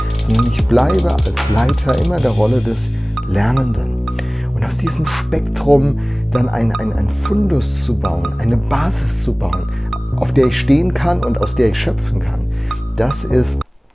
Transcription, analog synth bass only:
Already playing: A1
0.59 C#2
2.18 A1
3.77 B1
5.36 A1
6.95 C#2
8.53 A1
10.12 B1
11.71 A1
13.30 C#2

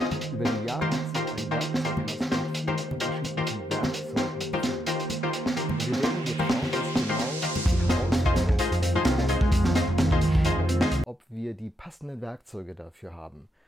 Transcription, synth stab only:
0.45 D#3 F4 G4 A#4 C5
0.81 D#3 F4 G4 A#4 C5
1.15 D#3 F4 G4 A#4 C5
1.51 D#3 F4 G4 A#4 C5
1.85 D#3 F4 G4 A#4 C5
2.31 D#3 F4 G4 A#4 C5
2.67 D#3 F4 G4 A#4 C5
3.01 D#3 F4 G4 A#4 C5
3.37 D#3 F4 G4 A#4 C5
3.71 D#3 F4 G4 A#4 C5
4.17 D#3 F4 G4 A#4 C5
4.53 D#3 F4 G4 A#4 C5
4.87 D#3 F4 G4 A#4 C5
5.23 D#3 F4 G4 A#4 C5
5.56 D#3 F4 G4 A#4 C5
6.03 D#3 F4 G4 A#4 C5
6.39 D#3 F4 G4 A#4 C5
6.73 D#3 F4 G4 A#4 C5
7.09 D#3 F4 G4 A#4 C5
7.43 D#3 F4 G4 A#4 C5
7.89 D#4 F4 G#4 C5
8.25 D#4 F4 G#4 C5
8.59 D#4 F4 G#4 C5
8.95 D#4 F4 G#4 C5
9.29 D#4 F4 G#4 C5
9.75 D#4 F4 G#4 C5
10.12 D#4 F4 G#4 C5
10.45 D#4 F4 G#4 C5
10.81 D#4 F4 G#4 C5

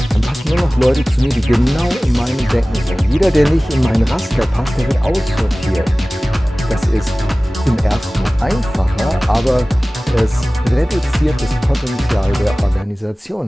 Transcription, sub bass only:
0.11 B1
0.47 B1
1.19 B1
1.67 F#1
1.79 A1
2.03 F#1
2.39 F#1
3.11 F#1
3.71 C#2
3.95 F#1
4.31 F#1
5.03 F#1
5.63 C#2
5.87 F#1
6.23 F#1
6.95 F#1
7.55 C#2
7.79 F#1
8.15 F#1
8.75 C#2
8.99 B1
9.11 F#1
9.71 B1
10.07 B1
10.79 B1
11.39 F#1
11.63 B1
11.99 B1
12.71 B1

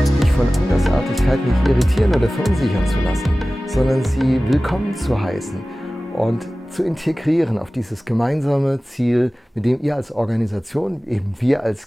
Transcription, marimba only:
0.53 C#4 F#4
0.69 F#3 A#3 C#4 F#4
1.17 F#3 A#3 C#4 F#4
1.81 D#4 F#4
1.97 F#3 B3 D#4 F#4
2.45 F#3 B3 D#4 F#4
3.09 D#4 G#4
3.25 G#3 B3 D#4 G#4
3.73 G#3 B3 D#4 G#4
4.37 D#4 F4
4.52 G#3 C#4 D#4 G#4
5.00 G#3 C#4 D#4 F4
5.64 C#4 F#4
5.80 F#3 A#3 C#4 F4
6.28 F#3 A#3 C#4 F#4
6.92 D#4 F#4
7.08 F#3 B3 D#4 G#4
7.56 F#3 B3 D#4 F#4
8.19 D#4 G#4
8.36 G#3 B3 D#4 G#4
8.84 G#3 B3 D#4 F4
9.47 D#4 F4
9.63 G#3 C#4 D#4 G#4
10.11 G#3 C#4 D#4 F4

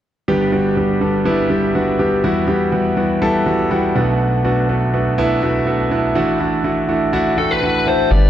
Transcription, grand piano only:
0.28 G1 G2 G3 B3 D4 G4
0.52 G3 B3 D4 F#4
0.77 G3 B3 D4 G4
1.01 G3 B3 D4 A4
1.25 G3 B3 D4 E4
1.50 G3 B3 D4 G4
1.75 G3 B3 D4 F#4
1.99 G3 B3 D4 G4
2.24 E2 E3 G3 B3 E4 F#4
2.48 G3 B3 E4 G4
2.72 G3 B3 E4 F#4
2.97 G3 B3 E4 F#4
3.22 G3 B3 E4 A4
3.46 G3 B3 E4 F#4
3.71 G3 B3 E4 F#4 G5
3.95 B1 B2 A3 B3 D4 F#4
4.04 F#5
4.44 A3 B3 D4 F#4
4.69 A3 B3 D4 F#4
4.93 A3 B3 D4 F#4
5.18 A3 B3 D4 E4
5.42 A3 B3 D4 F#4
5.66 A3 B3 D4 F#4
5.91 A3 B3 D4 E4
6.15 A1 A2 A3 D4 E4 F#4
6.40 A3 D4 E4 F#4
6.64 A3 D4 E4 F#4
6.89 A3 D4 E4 F#4
7.13 A3 D4 E4 F#4
7.38 A3 D4 E4 F#4 G5
7.62 A3 D4 E4 F#4 F#5
7.86 A3 D4 E4 A4 E5
8.11 G2 G3 B3 D4 G4

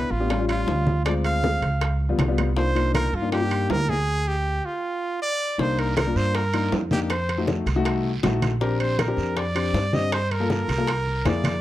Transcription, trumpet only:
Already playing: B4
0.11 F4
0.49 F4
1.05 D5
1.25 F5
2.57 C5
2.95 A#4
3.15 F4
3.33 G4
3.71 A#4
3.89 G#4
4.28 G4
4.65 F4
5.22 D5
5.60 C5
5.79 A#4
5.97 A#4
6.17 C5
6.35 A#4
6.92 G4
7.10 C5
8.61 A#4
8.80 C5
8.99 A#4
9.37 D5
9.94 D#5
10.13 C5
10.31 A#4
10.51 A#4
11.27 D5

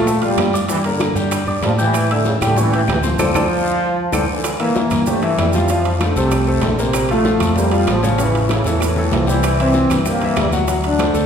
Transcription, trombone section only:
Already playing: A3
0.25 G3
0.70 E3
0.86 D3
1.65 F3
1.80 E3
2.12 D3
2.28 C#3
2.44 D3
2.59 E3
2.75 E3
2.91 E3
3.07 F3
4.16 E3 F3
4.31 D3 E3
4.60 A#3
5.07 A3
5.38 G3
5.71 F3
6.02 D3
6.17 C3
6.64 D3
6.80 C3
7.11 A3
7.58 G3
7.90 F3
8.21 E3
8.52 C#3
8.68 A2
9.15 F3
9.30 E3
9.61 C4
10.08 A#3
10.40 G3
10.86 D4

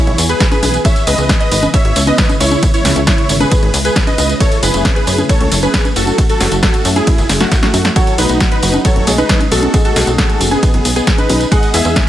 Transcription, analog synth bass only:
0.07 B1
0.18 E2
0.63 B1
1.07 C#2
1.18 C#2
1.52 G#1
1.85 G#1
1.96 C#2
2.40 C#2
2.85 C#2
2.96 C#2
3.29 G#1
3.63 G#1
3.74 C#2
4.18 C#2
4.63 F#1
4.74 F#1
5.07 F#2
5.41 C#2
5.52 F#1
5.96 F#1
6.40 F#1
6.52 F#1
6.85 F#2
7.18 F#1
7.29 F#1
7.74 F#2
8.18 B1
8.29 B1
8.63 F#1
8.96 F#1
9.07 B1
9.51 B1
9.96 B1
10.07 B1
10.41 F#1
10.74 F#1
10.85 B1
11.30 B1
11.74 E2
11.85 E2

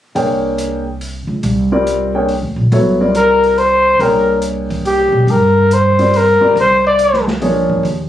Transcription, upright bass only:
0.15 C2
1.27 C#2
1.43 C2
2.42 D2
2.56 A#1
2.72 C2
3.99 C2
5.12 B1
5.27 G2
6.40 muted upright bass stroke
6.56 C2
7.83 D#2

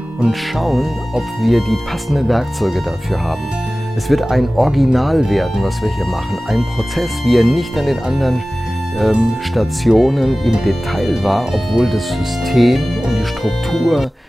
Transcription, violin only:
0.24 G5
0.55 A#5
1.18 A#5
1.50 C6
2.43 A#5
3.06 A5
5.25 G5
5.57 A#5
6.50 C6
7.76 A#5
8.07 A5
9.95 A4
10.26 C5
10.58 D5
11.50 D#5
12.13 F5
12.75 D5
13.06 D5
13.37 C5
13.99 A#4

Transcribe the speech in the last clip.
und schauen, ob wir die passenden Werkzeuge dafür haben. Es wird ein Original werden, was wir hier machen. Ein Prozess, wie er nicht an den anderen Stationen im Detail war, obwohl das System und die Struktur,